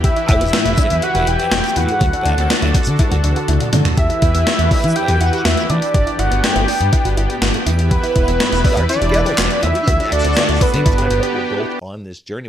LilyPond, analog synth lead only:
\new Staff \with { instrumentName = "Analog synth lead" } { \time 4/4 \key e \minor \tempo 4 = 122 e''2 fis''8 g''8 g''8 fis''8~ | fis''4. r2 r8 | e''2 g''8 fis''8 e''8 d''8 | d''8 fis''8 g''4. r4. |
b'2 d''4. e''8~ | e''8 d''4 b'2 r8 | }